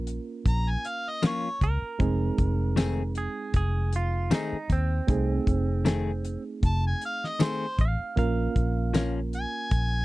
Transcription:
Already playing: fingered electric bass A#1, reed electric piano A#3 C#4 F4 A#4
0.07 closed hi-hat
0.46 fingered electric bass A#1, harmonica A#5, kick, closed hi-hat
0.70 harmonica G#5
0.85 harmonica F5, closed hi-hat
1.09 harmonica D#5
1.22 clean electric guitar F3 A#3 C#4 F4, snare, closed hi-hat, tambourine
1.27 harmonica C#5
1.61 fingered electric bass C#2, clean electric guitar A#4, kick, closed hi-hat
1.82 muted fingered electric bass stroke
1.99 fingered electric bass F1, reed electric piano G#3 C4 D#4 G#4, kick, closed hi-hat
2.38 fingered electric bass F1, kick, closed hi-hat
2.76 clean electric guitar D#3 A3 C4 G#4, snare, closed hi-hat, tambourine
3.15 clean electric guitar G#4, closed hi-hat
3.54 fingered electric bass F1, clean electric guitar G#4, kick, closed hi-hat
3.93 clean electric guitar F4, closed hi-hat
4.31 clean electric guitar D#3 A3 C4 D#4 G#4, snare, closed hi-hat, tambourine
4.53 muted fingered electric bass stroke
4.70 fingered electric bass D#2, clean electric guitar C4, kick, closed hi-hat
5.07 fingered electric bass C2, reed electric piano A3 C4 D#4 G#4, kick, closed hi-hat
5.47 fingered electric bass F1, kick, closed hi-hat
5.85 clean electric guitar D#3 A3 C4 G#4, snare, closed hi-hat, tambourine
6.25 closed hi-hat
6.63 fingered electric bass F1, harmonica A5, kick, closed hi-hat
6.87 harmonica G#5
7.01 harmonica F5, closed hi-hat
7.24 harmonica D#5, snare
7.39 clean electric guitar D#3 A3 C4 G#4, harmonica C5, snare, closed hi-hat, tambourine
7.78 fingered electric bass A1, clean electric guitar F5, kick, closed hi-hat
8.16 fingered electric bass A#1, reed electric piano A#3 C#4 F4 A#4, clean electric guitar F5, kick, closed hi-hat
8.56 fingered electric bass A#1, kick, closed hi-hat
8.94 clean electric guitar F3 A#3 C#4, snare, closed hi-hat, tambourine
9.33 harmonica G#5, closed hi-hat
9.71 fingered electric bass A#1, kick, closed hi-hat

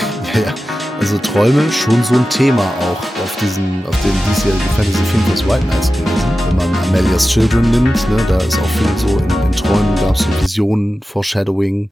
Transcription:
Already playing: analog synth pad F2 F3 D#4 G#4, riser
0.01 transistor combo organ D#3, synth stab G#3 D#4 F4, snare
0.11 closed hi-hat
0.24 transistor combo organ C4, closed hi-hat
0.34 analog synth pad D#2 D#3 C#4 F#4, synth stab C#4 D#4 F#4, snare, closed hi-hat
0.46 transistor combo organ D#3, high conga
0.56 closed hi-hat
0.68 transistor combo organ D#3, synth stab C#4 D#4 F#4
0.79 transistor combo organ D#3, closed hi-hat
0.91 transistor combo organ D#3
1.01 synth stab C#4 D#4 F#4, snare, closed hi-hat, high conga
1.23 snare, closed hi-hat
1.36 synth stab C#4 D#4 F#4
1.46 open hi-hat
1.58 synth stab C#4 D#4 F#4, snare
1.68 transistor combo organ F#3, closed hi-hat, high conga
1.80 synth stab C#4 D#4 F#4, low conga
1.90 snare, closed hi-hat
2.13 transistor combo organ D#3, synth stab C#4 D#4 F#4, snare, closed hi-hat
2.26 high conga
2.35 snare, closed hi-hat, low conga
2.48 synth stab C#4 D#4 F#4
2.58 transistor combo organ F#3, snare, closed hi-hat
2.70 transistor combo organ C#3
2.80 transistor combo organ D#3, synth stab C#4 D#4 F#4, snare, closed hi-hat, high conga
3.02 transistor combo organ D#4, snare, closed hi-hat
3.15 transistor combo organ C#3, synth stab C#4 D#4 F#4, snare
3.25 snare, closed hi-hat
3.37 synth stab C#4 D#4 F#4, snare, low conga
3.92 sub bass F1, analog synth pad F3 C4 D#4 G#4, synth stab G#3 D#4 F4, kick, closed hi-hat, crash, downlifter
4.04 transistor combo organ F3, snare
4.14 transistor combo organ F3, closed hi-hat
4.27 sub bass F2, synth stab G#3 D#4 F4, transistor combo organ D#4
4.37 sub bass F1, snare, closed hi-hat
4.49 transistor combo organ G#3
4.59 transistor combo organ F3, synth stab G#3 D#4 F4, closed hi-hat
4.71 sub bass F2, transistor combo organ G#3, kick
4.82 closed hi-hat
4.94 transistor combo organ G#3, synth stab G#3 D#4 F4, snare
5.04 open hi-hat
5.16 snare
5.27 transistor combo organ F3, synth stab G#3 D#4 F4, snare, closed hi-hat
5.39 sub bass C2, snare
5.50 closed hi-hat
5.62 kick
5.71 synth stab G#3 D#4 F4, transistor combo organ C4, kick, closed hi-hat
5.84 kick
5.94 closed hi-hat
6.06 sub bass F2, transistor combo organ F3, synth stab G#3 D#4 F4, snare
6.16 sub bass F1, snare, closed hi-hat
6.38 transistor combo organ F3, synth stab G#3 D#4 F4, closed hi-hat
6.51 sub bass F2, kick
6.60 transistor combo organ C4, closed hi-hat
6.73 transistor combo organ F3, synth stab G#3 D#4 F4, snare
6.83 transistor combo organ D#3, closed hi-hat
6.95 sub bass C2, snare
7.05 synth stab G#3 D#4 F4, snare, closed hi-hat
7.29 closed hi-hat
7.40 snare, closed hi-hat
7.50 sub bass D#1, analog synth pad D#3 A#3 C#4 F#4, synth stab C#4 D#4 F#4, kick, closed hi-hat
7.63 transistor combo organ D#3, snare
7.72 transistor combo organ D#3, closed hi-hat
7.85 sub bass D#2, transistor combo organ C#4, synth stab C#4 D#4 F#4
7.95 sub bass D#1, snare, closed hi-hat
8.07 transistor combo organ F#3
8.18 transistor combo organ D#3, synth stab C#4 D#4 F#4, closed hi-hat
8.29 sub bass D#2, transistor combo organ F#3, kick
8.40 closed hi-hat
8.52 transistor combo organ F#3, synth stab C#4 D#4 F#4, snare
8.63 open hi-hat
8.75 snare
8.84 transistor combo organ D#3, synth stab C#4 D#4 F#4, snare, closed hi-hat
8.97 sub bass A#1, snare
9.08 closed hi-hat
9.19 kick
9.29 transistor combo organ A#3, synth stab C#4 D#4 F#4, kick, closed hi-hat
9.42 kick
9.53 closed hi-hat
9.64 sub bass D#2, transistor combo organ D#3, synth stab C#4 D#4 F#4, snare
9.74 sub bass D#1, snare, closed hi-hat
9.96 transistor combo organ D#3, synth stab C#4 D#4 F#4, closed hi-hat
10.09 sub bass D#2, kick
10.19 transistor combo organ A#3, snare, closed hi-hat
10.31 transistor combo organ D#3, synth stab C#4 D#4 F#4, snare
10.41 transistor combo organ C#3, kick, closed hi-hat

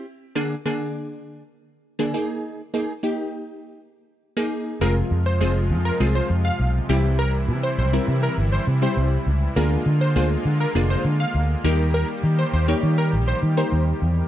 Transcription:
0.35 synth stab D3 A#3 D4 G#4
0.65 synth stab D3 A#3 D4 G#4
1.99 synth stab D3 A#3 D4 G#4
2.14 synth stab A#3 D#4 G#4
2.74 synth stab A#3 D#4 G#4
3.03 synth stab A#3 D#4 G4
4.37 synth stab A#3 D#4 G#4
4.81 fingered electric bass F1, supersaw synth C3 F3 G#3 F4, synth stab G#3 C4 F4 G#4, digital synth lead A#4
5.11 fingered electric bass F2
5.26 digital synth lead C5
5.41 fingered electric bass F1, synth stab G#3 C4 F4 G#4, digital synth lead C5
5.70 fingered electric bass F2
5.85 digital synth lead A#4
6.00 fingered electric bass C2, synth stab G#3 C4 F4 G#4
6.15 digital synth lead C5
6.30 fingered electric bass F2
6.45 digital synth lead F5
6.59 fingered electric bass B1
6.89 fingered electric bass C2, supersaw synth E3 G3 E4, synth stab G3 C4 E4 G4
7.19 digital synth lead A#4
7.49 fingered electric bass C3
7.63 digital synth lead C5
7.78 fingered electric bass C2, digital synth lead C5
7.93 synth stab G3 C4 E4 A#4
8.08 fingered electric bass C3
8.23 digital synth lead A#4
8.38 fingered electric bass G1
8.52 digital synth lead C5
8.67 fingered electric bass C3
8.82 synth stab G3 C4 E4 G4, digital synth lead C5
8.97 fingered electric bass C2
9.27 fingered electric bass C#2
9.56 fingered electric bass D2, supersaw synth D3 G#3 A#3 F4, synth stab A#3 D4 F4 G#4, digital synth lead A#4
9.86 fingered electric bass D3
10.01 digital synth lead C5
10.16 fingered electric bass D2, synth stab A#3 D4 F4 G#4, digital synth lead C5
10.45 fingered electric bass D3
10.60 digital synth lead A#4
10.75 fingered electric bass F1, synth stab A#3 D4 F4 G#4
10.90 digital synth lead C5
11.05 fingered electric bass D3
11.20 digital synth lead F5
11.35 fingered electric bass D2
11.64 fingered electric bass D#2, supersaw synth D#3 G3 G4, synth stab A#3 D#4 G4 A#4
11.94 digital synth lead A#4
12.23 fingered electric bass D#3
12.39 digital synth lead C5
12.53 fingered electric bass D#2, digital synth lead C5
12.68 synth stab A#3 D#4 G4 C#5
12.83 fingered electric bass D#3
12.98 digital synth lead A#4
13.13 fingered electric bass A#1
13.28 digital synth lead C5
13.43 fingered electric bass D#3
13.57 synth stab A#3 D#4 G4 A#4, digital synth lead C5
13.72 fingered electric bass D#2
14.02 fingered electric bass E2

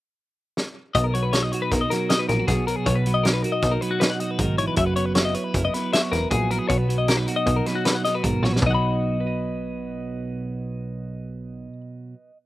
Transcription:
0.57 snare
0.95 analog synth bass B1, clean electric guitar B2 D#5, kick, closed hi-hat
1.04 clean electric guitar A#4
1.14 clean electric guitar F#3 C#5, closed hi-hat
1.23 clean electric guitar B4
1.33 clean electric guitar D#4 C#5, snare, closed hi-hat
1.43 clean electric guitar D#5
1.52 clean electric guitar F#4 C#5, closed hi-hat
1.62 clean electric guitar B4
1.72 analog synth bass B1, clean electric guitar D#4 A#4, kick, snare, closed hi-hat
1.81 clean electric guitar D#5
1.90 clean electric guitar F#3 A#4, snare, closed hi-hat
2.09 clean electric guitar D#4 D#5, snare, closed hi-hat
2.19 clean electric guitar B4
2.29 analog synth bass A#1, clean electric guitar D#4 A#4, snare, closed hi-hat
2.40 clean electric guitar F#4
2.48 analog synth bass B1, clean electric guitar B2 G#4, kick, snare, closed hi-hat
2.67 clean electric guitar F#3 A#4, closed hi-hat
2.76 clean electric guitar G#4
2.86 analog synth bass B1, clean electric guitar B2 C#5, kick, closed hi-hat
2.95 clean electric guitar B4
3.06 clean electric guitar F#3, closed hi-hat
3.14 clean electric guitar D#5
3.23 clean electric guitar D#4 A#4, snare, closed hi-hat
3.33 clean electric guitar B4
3.43 clean electric guitar F#4 A#4, closed hi-hat
3.52 clean electric guitar D#5
3.62 analog synth bass B1, clean electric guitar D#4, kick, snare, closed hi-hat
3.71 clean electric guitar A#4
3.81 clean electric guitar F#3 B4, closed hi-hat
3.91 clean electric guitar F#4
4.00 clean electric guitar D#4 B4, snare, closed hi-hat
4.10 clean electric guitar F#5
4.20 clean electric guitar F#4 D#5, closed hi-hat
4.31 clean electric guitar B4
4.39 analog synth bass G#1, clean electric guitar D#3 A#4, kick, closed hi-hat
4.58 clean electric guitar E3 C#5, closed hi-hat
4.67 clean electric guitar B4
4.76 analog synth bass F#1, clean electric guitar F#3 E5, kick, closed hi-hat
4.86 clean electric guitar B4
4.96 clean electric guitar B3 C#5, closed hi-hat
5.06 clean electric guitar B4
5.15 clean electric guitar E4 C#5, snare, closed hi-hat
5.25 clean electric guitar D#5
5.34 clean electric guitar B4 C#5, closed hi-hat
5.44 clean electric guitar B4
5.54 analog synth bass F#1, clean electric guitar E4 A#4, kick, closed hi-hat
5.65 clean electric guitar D#5
5.74 clean electric guitar B3 B4, snare, closed hi-hat
5.93 clean electric guitar E4 E5, snare, closed hi-hat
6.02 clean electric guitar C#5
6.12 analog synth bass E1, clean electric guitar A#4 B4, snare, closed hi-hat
6.31 analog synth bass A#1, clean electric guitar F#3 G#4, kick, closed hi-hat
6.51 clean electric guitar B3 A#4, closed hi-hat
6.59 clean electric guitar G#4
6.69 analog synth bass B1, clean electric guitar B2 C#5, kick, closed hi-hat
6.78 clean electric guitar B4
6.89 clean electric guitar F#3, closed hi-hat
6.98 clean electric guitar D#5
7.08 clean electric guitar D#4 A#4, snare, closed hi-hat
7.17 clean electric guitar B4
7.26 clean electric guitar F#4 A#4, closed hi-hat
7.36 clean electric guitar D#5
7.46 analog synth bass B1, clean electric guitar D#4, kick, closed hi-hat
7.56 clean electric guitar A#4
7.66 clean electric guitar F#3 B4, snare, closed hi-hat
7.75 clean electric guitar F#4
7.85 clean electric guitar D#4 B4, snare, closed hi-hat
7.95 clean electric guitar F#5
8.05 clean electric guitar D#4 D#5, snare, closed hi-hat
8.14 clean electric guitar F#4 B4
8.23 analog synth bass G#1, clean electric guitar B2 A#4, kick, closed hi-hat
8.43 analog synth bass A#1, clean electric guitar F#3 C#5, snare
8.53 clean electric guitar B4, snare
8.62 analog synth bass B1, clean electric guitar B2 F#3, kick, floor tom
8.67 clean electric guitar D#4 F#4 D#5
8.71 clean electric guitar F#5 B5
9.21 clean electric guitar B4
9.27 clean electric guitar D#5

